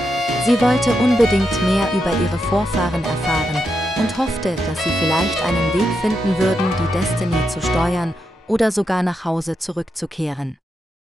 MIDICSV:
0, 0, Header, 1, 8, 480
1, 0, Start_track
1, 0, Key_signature, 5, "major"
1, 0, Tempo, 305810
1, 1891, Time_signature, 4, 2, 24, 8
1, 16057, End_track
2, 0, Start_track
2, 0, Title_t, "Fiddle"
2, 0, Program_c, 0, 110
2, 0, Note_on_c, 0, 77, 101
2, 764, Note_on_c, 0, 75, 89
2, 788, Note_off_c, 0, 77, 0
2, 952, Note_on_c, 0, 73, 101
2, 975, Note_off_c, 0, 75, 0
2, 1731, Note_on_c, 0, 77, 94
2, 1755, Note_off_c, 0, 73, 0
2, 1886, Note_off_c, 0, 77, 0
2, 1895, Note_on_c, 0, 78, 100
2, 2167, Note_off_c, 0, 78, 0
2, 2192, Note_on_c, 0, 75, 100
2, 3569, Note_off_c, 0, 75, 0
2, 4603, Note_on_c, 0, 73, 72
2, 4685, Note_off_c, 0, 73, 0
2, 4784, Note_on_c, 0, 75, 85
2, 4914, Note_off_c, 0, 75, 0
2, 5061, Note_on_c, 0, 78, 99
2, 5512, Note_off_c, 0, 78, 0
2, 5549, Note_on_c, 0, 78, 98
2, 5724, Note_off_c, 0, 78, 0
2, 5737, Note_on_c, 0, 80, 99
2, 6635, Note_off_c, 0, 80, 0
2, 7479, Note_on_c, 0, 76, 109
2, 8417, Note_on_c, 0, 75, 93
2, 8440, Note_off_c, 0, 76, 0
2, 8603, Note_on_c, 0, 73, 99
2, 8626, Note_off_c, 0, 75, 0
2, 9083, Note_on_c, 0, 70, 84
2, 9106, Note_off_c, 0, 73, 0
2, 9570, Note_on_c, 0, 71, 81
2, 9593, Note_off_c, 0, 70, 0
2, 11010, Note_off_c, 0, 71, 0
2, 11494, Note_on_c, 0, 66, 76
2, 11657, Note_off_c, 0, 66, 0
2, 11982, Note_on_c, 0, 66, 90
2, 12249, Note_off_c, 0, 66, 0
2, 16057, End_track
3, 0, Start_track
3, 0, Title_t, "Pedal steel guitar"
3, 0, Program_c, 1, 26
3, 2858, Note_on_c, 1, 63, 89
3, 3141, Note_off_c, 1, 63, 0
3, 3162, Note_on_c, 1, 66, 67
3, 3332, Note_on_c, 1, 68, 87
3, 3337, Note_off_c, 1, 66, 0
3, 3618, Note_off_c, 1, 68, 0
3, 3621, Note_on_c, 1, 73, 85
3, 4088, Note_off_c, 1, 73, 0
3, 4094, Note_on_c, 1, 71, 99
3, 4426, Note_off_c, 1, 71, 0
3, 10341, Note_on_c, 1, 69, 75
3, 10349, Note_on_c, 1, 74, 88
3, 10499, Note_off_c, 1, 69, 0
3, 10514, Note_off_c, 1, 74, 0
3, 10518, Note_on_c, 1, 69, 79
3, 10533, Note_on_c, 1, 74, 87
3, 10797, Note_off_c, 1, 69, 0
3, 10809, Note_off_c, 1, 74, 0
3, 10819, Note_on_c, 1, 69, 60
3, 10827, Note_on_c, 1, 74, 65
3, 10996, Note_off_c, 1, 69, 0
3, 11008, Note_off_c, 1, 74, 0
3, 11017, Note_on_c, 1, 75, 83
3, 11390, Note_off_c, 1, 75, 0
3, 11498, Note_on_c, 1, 75, 91
3, 11659, Note_off_c, 1, 75, 0
3, 11983, Note_on_c, 1, 75, 88
3, 12250, Note_off_c, 1, 75, 0
3, 16057, End_track
4, 0, Start_track
4, 0, Title_t, "Fiddle"
4, 0, Program_c, 2, 110
4, 0, Note_on_c, 2, 73, 92
4, 750, Note_on_c, 2, 71, 81
4, 774, Note_off_c, 2, 73, 0
4, 951, Note_on_c, 2, 68, 83
4, 974, Note_off_c, 2, 71, 0
4, 1721, Note_on_c, 2, 73, 83
4, 1745, Note_off_c, 2, 68, 0
4, 1900, Note_off_c, 2, 73, 0
4, 1911, Note_on_c, 2, 75, 95
4, 2176, Note_off_c, 2, 75, 0
4, 2194, Note_on_c, 2, 70, 80
4, 3570, Note_off_c, 2, 70, 0
4, 4596, Note_on_c, 2, 70, 66
4, 4679, Note_off_c, 2, 70, 0
4, 4795, Note_on_c, 2, 71, 73
4, 4923, Note_off_c, 2, 71, 0
4, 5074, Note_on_c, 2, 75, 83
4, 5520, Note_off_c, 2, 75, 0
4, 5547, Note_on_c, 2, 75, 78
4, 5723, Note_off_c, 2, 75, 0
4, 5741, Note_on_c, 2, 76, 86
4, 6637, Note_off_c, 2, 76, 0
4, 7493, Note_on_c, 2, 73, 98
4, 8435, Note_on_c, 2, 71, 85
4, 8459, Note_off_c, 2, 73, 0
4, 8615, Note_on_c, 2, 70, 77
4, 8638, Note_off_c, 2, 71, 0
4, 9100, Note_on_c, 2, 66, 74
4, 9123, Note_off_c, 2, 70, 0
4, 9582, Note_off_c, 2, 66, 0
4, 9582, Note_on_c, 2, 66, 76
4, 11017, Note_off_c, 2, 66, 0
4, 11501, Note_on_c, 2, 63, 70
4, 11661, Note_off_c, 2, 63, 0
4, 11966, Note_on_c, 2, 63, 74
4, 12241, Note_off_c, 2, 63, 0
4, 16057, End_track
5, 0, Start_track
5, 0, Title_t, "Steel-string acoustic guitar"
5, 0, Program_c, 3, 25
5, 0, Note_on_c, 3, 49, 58
5, 0, Note_on_c, 3, 56, 61
5, 0, Note_on_c, 3, 59, 62
5, 0, Note_on_c, 3, 65, 61
5, 0, Note_on_c, 3, 68, 59
5, 272, Note_off_c, 3, 49, 0
5, 275, Note_off_c, 3, 56, 0
5, 276, Note_off_c, 3, 59, 0
5, 279, Note_off_c, 3, 65, 0
5, 283, Note_off_c, 3, 68, 0
5, 434, Note_on_c, 3, 49, 77
5, 441, Note_on_c, 3, 56, 75
5, 447, Note_on_c, 3, 59, 77
5, 449, Note_on_c, 3, 65, 82
5, 453, Note_on_c, 3, 68, 87
5, 614, Note_off_c, 3, 49, 0
5, 617, Note_off_c, 3, 56, 0
5, 620, Note_off_c, 3, 59, 0
5, 621, Note_off_c, 3, 65, 0
5, 623, Note_off_c, 3, 68, 0
5, 916, Note_on_c, 3, 49, 66
5, 926, Note_on_c, 3, 56, 61
5, 930, Note_on_c, 3, 59, 59
5, 933, Note_on_c, 3, 65, 61
5, 935, Note_on_c, 3, 68, 67
5, 1237, Note_off_c, 3, 49, 0
5, 1242, Note_off_c, 3, 56, 0
5, 1244, Note_off_c, 3, 59, 0
5, 1246, Note_off_c, 3, 65, 0
5, 1247, Note_off_c, 3, 68, 0
5, 1400, Note_on_c, 3, 49, 74
5, 1404, Note_on_c, 3, 56, 78
5, 1410, Note_on_c, 3, 59, 78
5, 1412, Note_on_c, 3, 65, 80
5, 1418, Note_on_c, 3, 68, 82
5, 1578, Note_off_c, 3, 49, 0
5, 1580, Note_off_c, 3, 56, 0
5, 1583, Note_off_c, 3, 59, 0
5, 1584, Note_off_c, 3, 65, 0
5, 1587, Note_off_c, 3, 68, 0
5, 1881, Note_on_c, 3, 54, 54
5, 1887, Note_on_c, 3, 58, 54
5, 1892, Note_on_c, 3, 63, 57
5, 1898, Note_on_c, 3, 66, 59
5, 2201, Note_off_c, 3, 54, 0
5, 2204, Note_off_c, 3, 58, 0
5, 2207, Note_off_c, 3, 63, 0
5, 2210, Note_off_c, 3, 66, 0
5, 2365, Note_on_c, 3, 54, 72
5, 2372, Note_on_c, 3, 58, 78
5, 2377, Note_on_c, 3, 63, 78
5, 2383, Note_on_c, 3, 66, 73
5, 2542, Note_off_c, 3, 54, 0
5, 2545, Note_off_c, 3, 58, 0
5, 2548, Note_off_c, 3, 63, 0
5, 2551, Note_off_c, 3, 66, 0
5, 2846, Note_on_c, 3, 54, 59
5, 2858, Note_on_c, 3, 58, 60
5, 2861, Note_on_c, 3, 66, 63
5, 2862, Note_on_c, 3, 63, 64
5, 3165, Note_off_c, 3, 54, 0
5, 3171, Note_off_c, 3, 58, 0
5, 3172, Note_off_c, 3, 63, 0
5, 3172, Note_off_c, 3, 66, 0
5, 3320, Note_on_c, 3, 58, 70
5, 3321, Note_on_c, 3, 54, 70
5, 3327, Note_on_c, 3, 63, 77
5, 3333, Note_on_c, 3, 66, 74
5, 3501, Note_off_c, 3, 54, 0
5, 3501, Note_off_c, 3, 58, 0
5, 3504, Note_off_c, 3, 63, 0
5, 3507, Note_off_c, 3, 66, 0
5, 3802, Note_on_c, 3, 51, 58
5, 3809, Note_on_c, 3, 54, 57
5, 3816, Note_on_c, 3, 59, 54
5, 3817, Note_on_c, 3, 68, 61
5, 3819, Note_on_c, 3, 63, 59
5, 4123, Note_off_c, 3, 51, 0
5, 4127, Note_off_c, 3, 54, 0
5, 4130, Note_off_c, 3, 59, 0
5, 4131, Note_off_c, 3, 68, 0
5, 4132, Note_off_c, 3, 63, 0
5, 4287, Note_on_c, 3, 51, 71
5, 4288, Note_on_c, 3, 54, 77
5, 4294, Note_on_c, 3, 59, 75
5, 4296, Note_on_c, 3, 63, 88
5, 4302, Note_on_c, 3, 68, 84
5, 4465, Note_off_c, 3, 51, 0
5, 4465, Note_off_c, 3, 54, 0
5, 4468, Note_off_c, 3, 59, 0
5, 4469, Note_off_c, 3, 63, 0
5, 4472, Note_off_c, 3, 68, 0
5, 4776, Note_on_c, 3, 51, 61
5, 4782, Note_on_c, 3, 54, 66
5, 4785, Note_on_c, 3, 59, 65
5, 4791, Note_on_c, 3, 63, 63
5, 4792, Note_on_c, 3, 68, 69
5, 5091, Note_off_c, 3, 51, 0
5, 5094, Note_off_c, 3, 54, 0
5, 5095, Note_off_c, 3, 59, 0
5, 5098, Note_off_c, 3, 63, 0
5, 5099, Note_off_c, 3, 68, 0
5, 5245, Note_on_c, 3, 51, 69
5, 5251, Note_on_c, 3, 54, 66
5, 5259, Note_on_c, 3, 59, 77
5, 5261, Note_on_c, 3, 63, 76
5, 5267, Note_on_c, 3, 68, 84
5, 5424, Note_off_c, 3, 51, 0
5, 5427, Note_off_c, 3, 54, 0
5, 5431, Note_off_c, 3, 59, 0
5, 5432, Note_off_c, 3, 63, 0
5, 5435, Note_off_c, 3, 68, 0
5, 5730, Note_on_c, 3, 52, 55
5, 5739, Note_on_c, 3, 59, 59
5, 5740, Note_on_c, 3, 63, 54
5, 5746, Note_on_c, 3, 68, 60
5, 6048, Note_off_c, 3, 52, 0
5, 6053, Note_off_c, 3, 59, 0
5, 6053, Note_off_c, 3, 63, 0
5, 6056, Note_off_c, 3, 68, 0
5, 6217, Note_on_c, 3, 52, 73
5, 6228, Note_on_c, 3, 59, 77
5, 6231, Note_on_c, 3, 63, 84
5, 6236, Note_on_c, 3, 68, 79
5, 6390, Note_off_c, 3, 52, 0
5, 6396, Note_off_c, 3, 59, 0
5, 6397, Note_off_c, 3, 63, 0
5, 6400, Note_off_c, 3, 68, 0
5, 6690, Note_on_c, 3, 52, 61
5, 6698, Note_on_c, 3, 59, 61
5, 6703, Note_on_c, 3, 63, 57
5, 6706, Note_on_c, 3, 68, 67
5, 7008, Note_off_c, 3, 52, 0
5, 7012, Note_off_c, 3, 59, 0
5, 7014, Note_off_c, 3, 63, 0
5, 7016, Note_off_c, 3, 68, 0
5, 7165, Note_on_c, 3, 52, 76
5, 7172, Note_on_c, 3, 59, 77
5, 7180, Note_on_c, 3, 63, 82
5, 7187, Note_on_c, 3, 68, 90
5, 7344, Note_off_c, 3, 52, 0
5, 7347, Note_off_c, 3, 59, 0
5, 7351, Note_off_c, 3, 63, 0
5, 7355, Note_off_c, 3, 68, 0
5, 7652, Note_on_c, 3, 49, 54
5, 7660, Note_on_c, 3, 52, 55
5, 7665, Note_on_c, 3, 58, 53
5, 7668, Note_on_c, 3, 61, 62
5, 7668, Note_on_c, 3, 66, 58
5, 7968, Note_off_c, 3, 49, 0
5, 7973, Note_off_c, 3, 52, 0
5, 7975, Note_off_c, 3, 58, 0
5, 7977, Note_off_c, 3, 61, 0
5, 7977, Note_off_c, 3, 66, 0
5, 8134, Note_on_c, 3, 49, 78
5, 8144, Note_on_c, 3, 52, 78
5, 8145, Note_on_c, 3, 58, 81
5, 8151, Note_on_c, 3, 61, 88
5, 8154, Note_on_c, 3, 66, 83
5, 8308, Note_off_c, 3, 49, 0
5, 8313, Note_off_c, 3, 52, 0
5, 8313, Note_off_c, 3, 58, 0
5, 8317, Note_off_c, 3, 61, 0
5, 8318, Note_off_c, 3, 66, 0
5, 8609, Note_on_c, 3, 49, 60
5, 8620, Note_on_c, 3, 52, 60
5, 8623, Note_on_c, 3, 58, 64
5, 8624, Note_on_c, 3, 61, 62
5, 8634, Note_on_c, 3, 66, 66
5, 8926, Note_off_c, 3, 49, 0
5, 8932, Note_off_c, 3, 52, 0
5, 8933, Note_off_c, 3, 58, 0
5, 8934, Note_off_c, 3, 61, 0
5, 8939, Note_off_c, 3, 66, 0
5, 9092, Note_on_c, 3, 49, 78
5, 9099, Note_on_c, 3, 52, 81
5, 9103, Note_on_c, 3, 58, 69
5, 9105, Note_on_c, 3, 61, 81
5, 9114, Note_on_c, 3, 66, 88
5, 9266, Note_off_c, 3, 49, 0
5, 9270, Note_off_c, 3, 52, 0
5, 9272, Note_off_c, 3, 58, 0
5, 9273, Note_off_c, 3, 61, 0
5, 9277, Note_off_c, 3, 66, 0
5, 9574, Note_on_c, 3, 47, 58
5, 9580, Note_on_c, 3, 54, 60
5, 9583, Note_on_c, 3, 59, 62
5, 9589, Note_on_c, 3, 63, 56
5, 9595, Note_on_c, 3, 66, 65
5, 9888, Note_off_c, 3, 47, 0
5, 9891, Note_off_c, 3, 54, 0
5, 9893, Note_off_c, 3, 59, 0
5, 9896, Note_off_c, 3, 63, 0
5, 9899, Note_off_c, 3, 66, 0
5, 10048, Note_on_c, 3, 47, 71
5, 10057, Note_on_c, 3, 54, 75
5, 10060, Note_on_c, 3, 59, 71
5, 10062, Note_on_c, 3, 63, 86
5, 10065, Note_on_c, 3, 66, 84
5, 10224, Note_off_c, 3, 47, 0
5, 10228, Note_off_c, 3, 54, 0
5, 10229, Note_off_c, 3, 59, 0
5, 10231, Note_off_c, 3, 63, 0
5, 10232, Note_off_c, 3, 66, 0
5, 10533, Note_on_c, 3, 47, 63
5, 10539, Note_on_c, 3, 54, 61
5, 10542, Note_on_c, 3, 59, 64
5, 10547, Note_on_c, 3, 63, 65
5, 10553, Note_on_c, 3, 66, 66
5, 10847, Note_off_c, 3, 47, 0
5, 10850, Note_off_c, 3, 54, 0
5, 10851, Note_off_c, 3, 59, 0
5, 10854, Note_off_c, 3, 63, 0
5, 10857, Note_off_c, 3, 66, 0
5, 11003, Note_on_c, 3, 47, 76
5, 11008, Note_on_c, 3, 54, 70
5, 11011, Note_on_c, 3, 59, 72
5, 11020, Note_on_c, 3, 63, 78
5, 11022, Note_on_c, 3, 66, 76
5, 11180, Note_off_c, 3, 47, 0
5, 11183, Note_off_c, 3, 54, 0
5, 11185, Note_off_c, 3, 59, 0
5, 11189, Note_off_c, 3, 63, 0
5, 11190, Note_off_c, 3, 66, 0
5, 11489, Note_on_c, 3, 47, 67
5, 11495, Note_on_c, 3, 54, 67
5, 11498, Note_on_c, 3, 59, 74
5, 11508, Note_on_c, 3, 63, 75
5, 11516, Note_on_c, 3, 66, 78
5, 11666, Note_off_c, 3, 47, 0
5, 11670, Note_off_c, 3, 54, 0
5, 11671, Note_off_c, 3, 59, 0
5, 11676, Note_off_c, 3, 63, 0
5, 11680, Note_off_c, 3, 66, 0
5, 11963, Note_on_c, 3, 47, 68
5, 11972, Note_on_c, 3, 54, 71
5, 11980, Note_on_c, 3, 59, 73
5, 11988, Note_on_c, 3, 63, 76
5, 11993, Note_on_c, 3, 66, 82
5, 12201, Note_off_c, 3, 47, 0
5, 12206, Note_off_c, 3, 54, 0
5, 12210, Note_off_c, 3, 59, 0
5, 12214, Note_off_c, 3, 63, 0
5, 12217, Note_off_c, 3, 66, 0
5, 16057, End_track
6, 0, Start_track
6, 0, Title_t, "Upright bass"
6, 0, Program_c, 4, 32
6, 0, Note_on_c, 4, 37, 80
6, 243, Note_off_c, 4, 37, 0
6, 451, Note_on_c, 4, 35, 90
6, 723, Note_off_c, 4, 35, 0
6, 936, Note_on_c, 4, 34, 91
6, 1400, Note_off_c, 4, 34, 0
6, 1418, Note_on_c, 4, 32, 85
6, 1881, Note_off_c, 4, 32, 0
6, 1896, Note_on_c, 4, 30, 81
6, 2361, Note_off_c, 4, 30, 0
6, 2380, Note_on_c, 4, 34, 89
6, 2843, Note_off_c, 4, 34, 0
6, 2856, Note_on_c, 4, 37, 87
6, 3322, Note_off_c, 4, 37, 0
6, 3337, Note_on_c, 4, 30, 88
6, 3803, Note_off_c, 4, 30, 0
6, 3816, Note_on_c, 4, 32, 85
6, 4283, Note_off_c, 4, 32, 0
6, 4296, Note_on_c, 4, 37, 97
6, 4762, Note_off_c, 4, 37, 0
6, 4777, Note_on_c, 4, 35, 83
6, 5243, Note_off_c, 4, 35, 0
6, 5257, Note_on_c, 4, 39, 92
6, 5723, Note_off_c, 4, 39, 0
6, 5743, Note_on_c, 4, 40, 79
6, 6206, Note_off_c, 4, 40, 0
6, 6220, Note_on_c, 4, 42, 94
6, 6492, Note_off_c, 4, 42, 0
6, 6704, Note_on_c, 4, 44, 84
6, 7166, Note_off_c, 4, 44, 0
6, 7187, Note_on_c, 4, 40, 96
6, 7648, Note_off_c, 4, 40, 0
6, 7665, Note_on_c, 4, 42, 84
6, 8126, Note_off_c, 4, 42, 0
6, 8147, Note_on_c, 4, 39, 93
6, 8607, Note_off_c, 4, 39, 0
6, 8617, Note_on_c, 4, 37, 87
6, 9082, Note_off_c, 4, 37, 0
6, 9101, Note_on_c, 4, 34, 96
6, 9371, Note_off_c, 4, 34, 0
6, 9580, Note_on_c, 4, 35, 87
6, 10043, Note_off_c, 4, 35, 0
6, 10059, Note_on_c, 4, 32, 91
6, 10522, Note_off_c, 4, 32, 0
6, 10542, Note_on_c, 4, 30, 90
6, 11003, Note_off_c, 4, 30, 0
6, 11020, Note_on_c, 4, 34, 94
6, 11481, Note_off_c, 4, 34, 0
6, 11499, Note_on_c, 4, 35, 90
6, 11660, Note_off_c, 4, 35, 0
6, 11979, Note_on_c, 4, 35, 95
6, 12248, Note_off_c, 4, 35, 0
6, 16057, End_track
7, 0, Start_track
7, 0, Title_t, "Muted upright bass strokes"
7, 275, Note_on_c, 9, 29, 41
7, 432, Note_off_c, 9, 29, 0
7, 753, Note_on_c, 9, 29, 40
7, 910, Note_off_c, 9, 29, 0
7, 6520, Note_on_c, 9, 29, 39
7, 6677, Note_off_c, 9, 29, 0
7, 9392, Note_on_c, 9, 29, 38
7, 9549, Note_off_c, 9, 29, 0
7, 16057, End_track
8, 0, Start_track
8, 0, Title_t, "Drums"
8, 447, Note_on_c, 9, 38, 68
8, 447, Note_on_c, 9, 44, 64
8, 447, Note_on_c, 9, 51, 68
8, 450, Note_on_c, 9, 36, 20
8, 604, Note_off_c, 9, 38, 0
8, 604, Note_off_c, 9, 44, 0
8, 604, Note_off_c, 9, 51, 0
8, 607, Note_off_c, 9, 36, 0
8, 742, Note_on_c, 9, 51, 47
8, 899, Note_off_c, 9, 51, 0
8, 932, Note_on_c, 9, 36, 27
8, 932, Note_on_c, 9, 51, 72
8, 1089, Note_off_c, 9, 36, 0
8, 1089, Note_off_c, 9, 51, 0
8, 1414, Note_on_c, 9, 36, 23
8, 1414, Note_on_c, 9, 38, 68
8, 1414, Note_on_c, 9, 44, 62
8, 1414, Note_on_c, 9, 51, 79
8, 1571, Note_off_c, 9, 36, 0
8, 1571, Note_off_c, 9, 38, 0
8, 1571, Note_off_c, 9, 44, 0
8, 1571, Note_off_c, 9, 51, 0
8, 1706, Note_on_c, 9, 51, 48
8, 1863, Note_off_c, 9, 51, 0
8, 1893, Note_on_c, 9, 51, 70
8, 1895, Note_on_c, 9, 36, 23
8, 2050, Note_off_c, 9, 51, 0
8, 2052, Note_off_c, 9, 36, 0
8, 2190, Note_on_c, 9, 51, 47
8, 2347, Note_off_c, 9, 51, 0
8, 2373, Note_on_c, 9, 38, 71
8, 2373, Note_on_c, 9, 44, 64
8, 2373, Note_on_c, 9, 51, 68
8, 2530, Note_off_c, 9, 38, 0
8, 2530, Note_off_c, 9, 44, 0
8, 2530, Note_off_c, 9, 51, 0
8, 2673, Note_on_c, 9, 51, 48
8, 2830, Note_off_c, 9, 51, 0
8, 2856, Note_on_c, 9, 36, 25
8, 2859, Note_on_c, 9, 51, 63
8, 3013, Note_off_c, 9, 36, 0
8, 3016, Note_off_c, 9, 51, 0
8, 3334, Note_on_c, 9, 36, 25
8, 3336, Note_on_c, 9, 38, 65
8, 3336, Note_on_c, 9, 44, 56
8, 3336, Note_on_c, 9, 51, 65
8, 3491, Note_off_c, 9, 36, 0
8, 3493, Note_off_c, 9, 38, 0
8, 3493, Note_off_c, 9, 44, 0
8, 3493, Note_off_c, 9, 51, 0
8, 3630, Note_on_c, 9, 51, 47
8, 3787, Note_off_c, 9, 51, 0
8, 3814, Note_on_c, 9, 36, 25
8, 3814, Note_on_c, 9, 51, 63
8, 3971, Note_off_c, 9, 36, 0
8, 3971, Note_off_c, 9, 51, 0
8, 4290, Note_on_c, 9, 38, 66
8, 4290, Note_on_c, 9, 44, 61
8, 4290, Note_on_c, 9, 51, 63
8, 4294, Note_on_c, 9, 36, 24
8, 4447, Note_off_c, 9, 38, 0
8, 4447, Note_off_c, 9, 44, 0
8, 4447, Note_off_c, 9, 51, 0
8, 4451, Note_off_c, 9, 36, 0
8, 4773, Note_on_c, 9, 51, 65
8, 4774, Note_on_c, 9, 36, 20
8, 4930, Note_off_c, 9, 51, 0
8, 4931, Note_off_c, 9, 36, 0
8, 5253, Note_on_c, 9, 38, 74
8, 5253, Note_on_c, 9, 44, 57
8, 5253, Note_on_c, 9, 51, 72
8, 5410, Note_off_c, 9, 38, 0
8, 5410, Note_off_c, 9, 44, 0
8, 5410, Note_off_c, 9, 51, 0
8, 5549, Note_on_c, 9, 51, 48
8, 5706, Note_off_c, 9, 51, 0
8, 5738, Note_on_c, 9, 51, 63
8, 5739, Note_on_c, 9, 36, 23
8, 5895, Note_off_c, 9, 51, 0
8, 5896, Note_off_c, 9, 36, 0
8, 6219, Note_on_c, 9, 38, 65
8, 6219, Note_on_c, 9, 44, 60
8, 6219, Note_on_c, 9, 51, 70
8, 6220, Note_on_c, 9, 36, 25
8, 6376, Note_off_c, 9, 38, 0
8, 6376, Note_off_c, 9, 44, 0
8, 6376, Note_off_c, 9, 51, 0
8, 6377, Note_off_c, 9, 36, 0
8, 6509, Note_on_c, 9, 51, 73
8, 6665, Note_off_c, 9, 51, 0
8, 6701, Note_on_c, 9, 36, 27
8, 6858, Note_off_c, 9, 36, 0
8, 7180, Note_on_c, 9, 38, 71
8, 7180, Note_on_c, 9, 44, 63
8, 7180, Note_on_c, 9, 51, 72
8, 7182, Note_on_c, 9, 36, 25
8, 7337, Note_off_c, 9, 38, 0
8, 7337, Note_off_c, 9, 44, 0
8, 7337, Note_off_c, 9, 51, 0
8, 7339, Note_off_c, 9, 36, 0
8, 7476, Note_on_c, 9, 51, 47
8, 7633, Note_off_c, 9, 51, 0
8, 7661, Note_on_c, 9, 36, 24
8, 7662, Note_on_c, 9, 51, 64
8, 7818, Note_off_c, 9, 36, 0
8, 7819, Note_off_c, 9, 51, 0
8, 8139, Note_on_c, 9, 38, 67
8, 8139, Note_on_c, 9, 44, 64
8, 8139, Note_on_c, 9, 51, 73
8, 8141, Note_on_c, 9, 36, 23
8, 8296, Note_off_c, 9, 38, 0
8, 8296, Note_off_c, 9, 44, 0
8, 8296, Note_off_c, 9, 51, 0
8, 8298, Note_off_c, 9, 36, 0
8, 8429, Note_on_c, 9, 51, 51
8, 8586, Note_off_c, 9, 51, 0
8, 8611, Note_on_c, 9, 51, 60
8, 8617, Note_on_c, 9, 36, 28
8, 8768, Note_off_c, 9, 51, 0
8, 8774, Note_off_c, 9, 36, 0
8, 9095, Note_on_c, 9, 38, 71
8, 9095, Note_on_c, 9, 44, 62
8, 9095, Note_on_c, 9, 51, 68
8, 9097, Note_on_c, 9, 36, 18
8, 9252, Note_off_c, 9, 38, 0
8, 9252, Note_off_c, 9, 44, 0
8, 9252, Note_off_c, 9, 51, 0
8, 9254, Note_off_c, 9, 36, 0
8, 9393, Note_on_c, 9, 51, 45
8, 9550, Note_off_c, 9, 51, 0
8, 9575, Note_on_c, 9, 51, 66
8, 9577, Note_on_c, 9, 36, 20
8, 9732, Note_off_c, 9, 51, 0
8, 9734, Note_off_c, 9, 36, 0
8, 10056, Note_on_c, 9, 36, 22
8, 10056, Note_on_c, 9, 38, 68
8, 10056, Note_on_c, 9, 44, 52
8, 10056, Note_on_c, 9, 51, 70
8, 10213, Note_off_c, 9, 36, 0
8, 10213, Note_off_c, 9, 38, 0
8, 10213, Note_off_c, 9, 44, 0
8, 10213, Note_off_c, 9, 51, 0
8, 10352, Note_on_c, 9, 51, 48
8, 10509, Note_off_c, 9, 51, 0
8, 10538, Note_on_c, 9, 36, 23
8, 10539, Note_on_c, 9, 51, 67
8, 10695, Note_off_c, 9, 36, 0
8, 10696, Note_off_c, 9, 51, 0
8, 11018, Note_on_c, 9, 36, 20
8, 11019, Note_on_c, 9, 38, 73
8, 11019, Note_on_c, 9, 44, 65
8, 11019, Note_on_c, 9, 51, 70
8, 11174, Note_off_c, 9, 36, 0
8, 11176, Note_off_c, 9, 38, 0
8, 11176, Note_off_c, 9, 44, 0
8, 11176, Note_off_c, 9, 51, 0
8, 11313, Note_on_c, 9, 51, 48
8, 11470, Note_off_c, 9, 51, 0
8, 11497, Note_on_c, 9, 38, 86
8, 11498, Note_on_c, 9, 36, 95
8, 11654, Note_off_c, 9, 38, 0
8, 11655, Note_off_c, 9, 36, 0
8, 11977, Note_on_c, 9, 38, 82
8, 11977, Note_on_c, 9, 49, 75
8, 11978, Note_on_c, 9, 36, 97
8, 12134, Note_off_c, 9, 38, 0
8, 12134, Note_off_c, 9, 49, 0
8, 12135, Note_off_c, 9, 36, 0
8, 16057, End_track
0, 0, End_of_file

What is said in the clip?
Sie wollte unbedingt mehr über ihre Vorfahren erfahren und hoffte, dass sie vielleicht einen Weg finden würden, die Destiny zu steuern oder sogar nach Hause zurückzukehren.